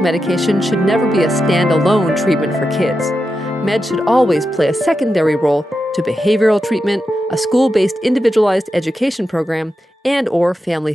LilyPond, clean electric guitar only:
\new Staff \with { instrumentName = "Clean electric guitar" } { \time 4/4 \key d \minor \tempo 4 = 132 r8 f'4 g'8 a'8 d''4 c''8 | r8 d''4 e''4 c''8 r4 | r8 f'4 g'8 a'8 d''4 bes'8 | r8 c''4 d''4 bes'4 a'8 |
a'2. r4 | r1 | }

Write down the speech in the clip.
medication should never be a standalone treatment for kids. Meds should always play a secondary role to behavioral treatment, a school-based individualized education program, and or family